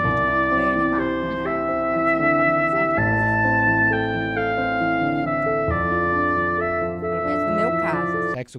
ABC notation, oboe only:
X:1
M:6/8
L:1/8
Q:3/8=44
K:C
V:1 name="Oboe"
d2 c e3 | [K:Am] a2 g f2 e | d2 e e2 d |]